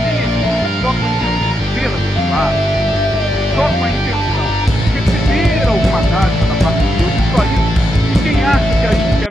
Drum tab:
CC |--------|--------|--------|xxxxxxxx|
SD |--------|--------|--------|--o---o-|
BD |--------|--------|--------|oooooooo|

CC |xxxxxxxx|xxxxxxxx|
SD |--o---o-|--o---o-|
BD |oooooooo|oooooooo|